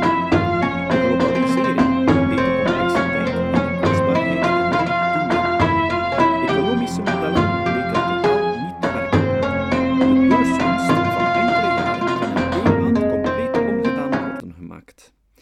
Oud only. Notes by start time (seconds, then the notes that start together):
0.03 E4
0.32 F4
0.62 C#4
0.91 C4
1.21 C4
1.28 C4
1.35 C4
1.42 C4
1.49 C4
1.57 C4
1.64 C4
1.79 C4
2.08 C#4
2.38 C4
2.68 F4
2.96 C#4
3.27 C4
3.56 C#4
3.86 C4
4.15 E4
4.44 F4
4.73 F4
4.79 E4
4.86 F4
5.32 F4
5.61 E4
5.90 F4
6.12 C#4
6.20 E4
6.49 G4
7.08 G4
7.37 F4
7.66 G4
7.95 F4
8.24 G#4
8.83 C#4
9.13 C4
9.43 C#4
9.72 C4
10.31 E4
10.60 F4
10.89 F4
10.97 F4
11.04 F4
11.11 F4
11.20 F4
11.26 F4
11.34 F4
11.42 F4
11.48 F4
11.55 F4
11.64 F4
11.71 F4
11.78 F4
11.86 F4
11.94 F4
12.01 F4
12.08 F4
12.16 F4
12.38 C4
12.67 A#3
12.95 G#3
13.26 C4
13.55 A#3
13.84 C4
14.13 C#4